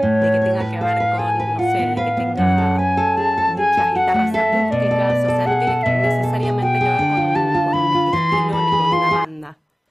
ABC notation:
X:1
M:6/8
L:1/16
Q:3/8=52
K:F#m
V:1 name="Flute"
c4 ^e2 g2 f2 e2 | f2 g2 a2 g2 f2 e2 | d4 f2 e2 z2 =g2- | [K:Ddor] g2 a2 b2 c'2 b2 c'2 |]
V:2 name="Nylon-string guitar"
A,, B c B A B A B ^E B, B B, | F,, A B A G A G A F A, A A, | B,, A B A G A B,, G A G F G | [K:Ddor] D, F G F E F E, ^G A G F G |]